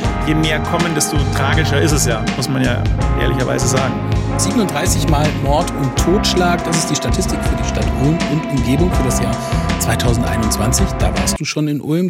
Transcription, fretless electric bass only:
0.05 F1
0.65 muted fretless electric bass stroke
1.17 G1
1.54 G1
1.91 G#1
2.66 G1
3.02 A#1
3.62 G#1
4.88 G#1
5.98 C2
6.58 muted fretless electric bass stroke
7.10 C#2
7.47 C2
7.84 C#2
8.58 C#2
8.95 C2
9.53 E2
10.44 C2
10.66 C2
11.02 C#2
11.18 C2

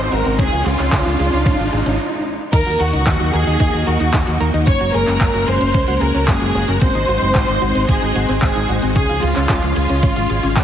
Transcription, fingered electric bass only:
0.12 G#1
0.26 G#1
0.39 C#2
0.52 C#2
0.66 C#2
0.79 C#2
0.92 C#2
1.06 C#2
1.19 C#2
1.33 C#2
1.46 G#1
1.59 G#1
1.73 G#1
1.86 G#1
2.53 D#2
2.66 D#2
2.80 D#2
2.93 C#2
3.07 D#2
3.20 D#2
3.34 D#2
3.47 D#2
3.60 D#2
3.74 D#2
3.87 D#2
4.00 D#2
4.14 D#2
4.27 D#2
4.41 D#2
4.54 D#2
4.67 F#1
4.80 F#1
4.94 F#1
5.07 F#1
5.21 F#1
5.34 F#1
5.47 F#1
5.61 F#1
5.74 C#2
5.88 C#2
6.01 C#2
6.14 C#2
6.28 F#1
6.41 F#1
6.55 F#1
6.68 F#1
6.81 G#1
6.95 G#1
7.08 G#1
7.22 F#1
7.35 G#1
7.48 G#1
7.62 G#1
7.75 G#1
7.89 G#1
8.02 G#1
8.15 G#1
8.29 G#1
8.42 G#1
8.56 G#1
8.69 G#1
8.83 G#1
8.96 C#2
9.09 C#2
9.23 C#2
9.36 C#2
9.49 C#2
9.63 C#2
9.76 C#2
9.90 C#2
10.03 G#1
10.17 G#1
10.30 G#1
10.43 G#1
10.56 C#2

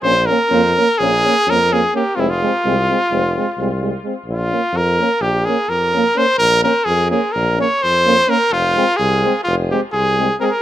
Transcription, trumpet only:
0.02 C5
0.26 A#4
0.98 G#4
1.50 A#4
1.73 G#4
1.96 G4
2.15 F4
2.20 E4
2.30 F4
4.30 F4
4.77 A#4
5.22 G4
5.45 G#4
5.69 A#4
6.17 C5
6.38 A#4
6.64 A#4
6.85 G#4
7.10 G#4
7.32 A#4
7.61 C#5
7.82 C5
8.29 A#4
8.53 F4
8.97 G#4
9.44 F4
9.71 G4
9.93 G#4
10.40 G#4 A#4
10.50 A#4

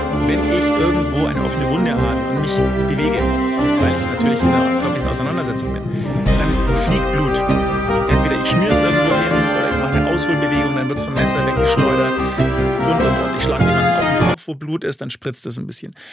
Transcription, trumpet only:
6.05 D5
6.26 C5
6.67 A#4
6.88 C5
7.28 G4
7.90 A#4
8.10 C5
8.50 D#5
8.70 D5
9.12 C5
9.31 D5
9.72 C5
9.93 D5
10.96 D5
11.15 C5
11.57 A#4
11.77 C5
12.19 G4
12.79 A#4
12.99 C5
13.60 F5
14.00 D#5
14.21 D5

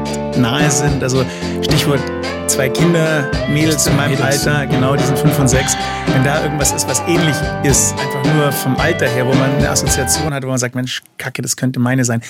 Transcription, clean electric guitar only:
Already playing: D3 A3
0.06 D4
0.33 A3
0.60 F#4
0.87 F2
1.14 F2
1.42 A3
1.68 C4
1.96 F3
2.24 C4
2.51 A3
2.77 F4
3.05 C4
3.32 C3
3.59 G3
3.86 C4
4.14 E3
4.42 D3
4.69 A3
4.97 F#4
5.25 D4
5.52 C3
5.79 G4
6.06 C4
6.33 G3
6.61 D4
6.87 G4
7.15 D4
7.43 G3
7.70 G3
7.97 A4
8.25 B3
8.52 G3
8.80 D4
9.06 A4
9.34 D4
9.60 G3
9.87 E2
10.14 E4

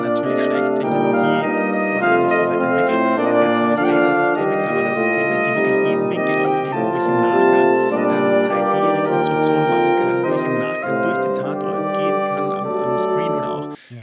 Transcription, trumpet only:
Already playing: D5
0.25 D#5
0.54 F5
0.83 G5
1.13 F5
1.42 D#5
1.72 D#5
2.02 F5
2.30 D#5
2.61 F5
2.89 C5
3.18 D5
3.25 D#5
3.32 D5
3.77 F5
3.84 G5
3.91 F5
4.36 D#5
6.17 D#5
6.45 G5
6.73 A5
7.91 D5
7.97 D#5
8.04 D5
8.50 D5
9.07 G5
10.23 D#5
10.31 D5
10.37 D#5
10.83 F5
11.44 D5
12.65 D5

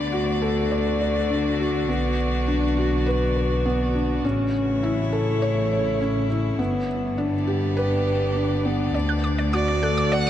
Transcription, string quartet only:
Already playing: D3 A3 B3 D5
0.01 F#4
2.13 B3
4.24 C#3
4.52 C#5
4.68 A3 E4
6.59 D3
6.79 B3
7.34 G4 D5
9.25 A3
9.47 F#4

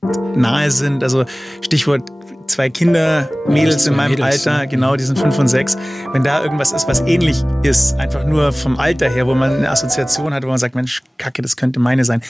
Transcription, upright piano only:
0.03 G3 F4
0.07 A4 A#4
2.87 D5
3.06 C5
3.31 A#4
3.45 D3 C4
3.50 F4 D#5
3.58 E5
5.16 G3 F4 A4
5.21 B4 E5
6.06 D6
6.30 B5
6.48 G5
6.73 E5
6.88 C3 B3
6.92 E4 D5
9.05 B4
9.30 C5
9.48 D5
9.73 E5
9.90 F#5
10.16 G5

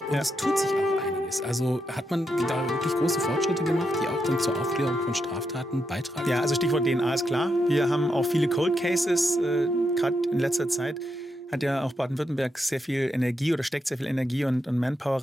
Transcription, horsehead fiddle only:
Already playing: A4
0.42 G4
2.28 F4
2.42 A4
2.65 A4
2.69 G4
2.83 F4
3.10 G4
3.22 A4
3.37 G4
3.65 F4
3.76 A4
3.80 G4
3.94 A4
4.23 F4
4.54 G4
4.70 G4
4.84 F4
6.18 F4

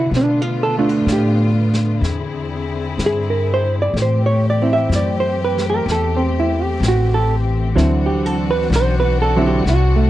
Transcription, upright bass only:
0.11 B2
1.06 A2
2.01 E2
2.98 G2
3.94 A2
4.89 F#2
5.86 E2
6.80 A1
7.76 D2
8.70 B1
9.66 C2

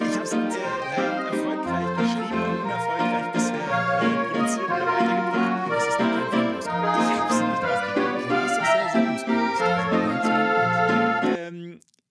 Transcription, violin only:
0.10 A4
0.44 G4
0.59 G4
0.79 D#5
0.93 C5
1.09 C5
1.44 C4
1.61 C4
1.81 A4
1.96 F4
2.14 F4
2.31 A4
2.64 F4
3.35 F4
3.41 A4
3.50 G4
3.67 C#5
4.02 A#4
4.35 A#4
4.53 A#4
4.69 F#4
4.87 F#4
5.35 C#4
5.67 A#4
6.01 G4
6.07 G4
6.15 A4
6.35 A#4
6.53 A4
6.60 A4
6.64 F4
6.83 F4
7.30 F4
7.63 D5
7.82 B4
7.97 G4
8.16 B4
8.30 D5
8.61 G5
8.78 F5
8.95 E5
9.27 G4
9.57 C5
9.76 A#4
9.92 C5
10.10 C#5
10.23 C5

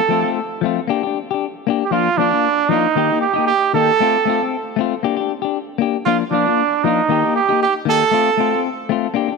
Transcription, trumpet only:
Already playing: A4
1.85 G4
1.92 F4
2.17 D4
2.69 D#4
3.21 G4
3.47 G4
3.74 A4
6.05 F4
6.31 D4
6.83 D#4
7.36 G4
7.63 G4
7.89 A4

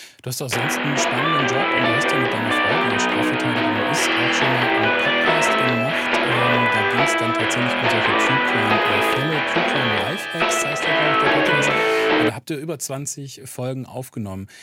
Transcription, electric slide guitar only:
1.19 D5
1.42 G4
1.62 E4
1.84 D5
2.05 G4
2.51 D5
2.74 G4
2.92 D#4
4.63 G4
4.85 B4
5.05 D5
5.25 E5
5.47 E5
6.32 B4 D5
6.52 D4 B4
6.76 B3 G4
6.96 E4
8.06 B4 D5
8.26 D4 B4
8.48 B3 G4
8.70 G#4
10.41 E5
11.26 C#5
11.48 B4
11.69 A4

